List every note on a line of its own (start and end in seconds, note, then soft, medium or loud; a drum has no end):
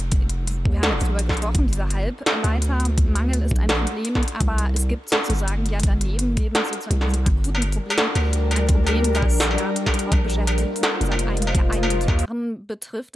0.00 0.64 F1 medium
0.12 kick loud
0.12 closed hi-hat medium
0.29 closed hi-hat medium
0.47 closed hi-hat medium
0.65 1.00 D#2 medium
0.65 kick medium
0.83 snare loud
0.83 closed hi-hat medium
1.01 1.54 A#1 medium
1.01 closed hi-hat medium
1.19 closed hi-hat medium
1.29 kick medium
1.29 snare soft
1.37 closed hi-hat soft
1.42 closed hi-hat medium
1.55 2.07 G1 loud
1.55 kick loud
1.55 closed hi-hat medium
1.73 closed hi-hat medium
1.91 closed hi-hat medium
2.26 snare loud
2.26 closed hi-hat medium
2.44 3.50 D2 medium
2.44 closed hi-hat medium
2.62 closed hi-hat medium
2.80 closed hi-hat soft
2.85 closed hi-hat medium
2.98 kick loud
2.98 closed hi-hat medium
3.16 closed hi-hat medium
3.33 closed hi-hat medium
3.51 3.86 A#1 medium
3.51 kick medium
3.69 snare loud
3.69 closed hi-hat medium
3.87 closed hi-hat medium
4.05 closed hi-hat medium
4.15 kick medium
4.15 snare soft
4.23 closed hi-hat soft
4.28 closed hi-hat medium
4.40 4.93 C2 loud
4.40 kick loud
4.40 closed hi-hat medium
4.58 closed hi-hat medium
4.76 closed hi-hat medium
5.12 snare loud
5.12 closed hi-hat medium
5.30 6.36 G1 medium
5.30 closed hi-hat medium
5.48 closed hi-hat medium
5.66 closed hi-hat soft
5.80 closed hi-hat medium
5.83 kick loud
5.83 closed hi-hat medium
6.01 closed hi-hat medium
6.19 closed hi-hat medium
6.37 kick medium
6.37 closed hi-hat soft
6.55 snare loud
6.55 closed hi-hat medium
6.73 closed hi-hat medium
6.91 7.25 C2 loud
6.91 closed hi-hat medium
7.01 snare soft
7.14 closed hi-hat medium
7.26 7.79 G1 loud
7.26 10.09 G3 medium
7.26 10.09 D4 medium
7.26 10.09 G4 medium
7.26 10.09 A#4 medium
7.26 kick loud
7.26 closed hi-hat medium
7.44 open hi-hat medium
7.55 struck metal medium
7.62 closed hi-hat medium
7.72 open hi-hat medium
7.90 open hi-hat medium
7.90 struck metal medium
7.98 snare loud
7.98 closed hi-hat medium
8.15 9.22 D2 medium
8.15 closed hi-hat medium
8.15 struck metal medium
8.33 closed hi-hat medium
8.51 closed hi-hat soft
8.51 struck metal medium
8.56 closed hi-hat medium
8.69 kick loud
8.69 closed hi-hat medium
8.87 open hi-hat medium
8.87 struck metal medium
9.04 closed hi-hat medium
9.15 open hi-hat medium
9.15 struck metal soft
9.22 9.57 A#1 medium
9.22 kick medium
9.40 snare loud
9.40 closed hi-hat medium
9.51 struck metal medium
9.58 closed hi-hat medium
9.76 closed hi-hat medium
9.86 kick medium
9.86 snare soft
9.86 struck metal medium
9.94 closed hi-hat soft
9.99 closed hi-hat medium
10.12 10.64 A#1 loud
10.12 12.26 A#3 medium
10.12 12.26 F4 medium
10.12 12.26 C5 medium
10.12 12.26 D#5 medium
10.12 kick loud
10.12 closed hi-hat medium
10.12 struck metal medium
10.30 open hi-hat medium
10.47 closed hi-hat medium
10.47 struck metal soft
10.58 open hi-hat medium
10.76 open hi-hat medium
10.83 snare loud
10.83 closed hi-hat medium
10.83 struck metal medium
11.01 12.07 F1 medium
11.01 closed hi-hat medium
11.12 struck metal soft
11.19 closed hi-hat medium
11.37 closed hi-hat soft
11.42 closed hi-hat medium
11.47 struck metal medium
11.55 kick loud
11.55 closed hi-hat medium
11.73 open hi-hat medium
11.83 struck metal medium
11.90 closed hi-hat medium
12.01 open hi-hat medium
12.08 12.26 D#2 medium
12.08 kick medium
12.08 struck metal soft
12.19 open hi-hat medium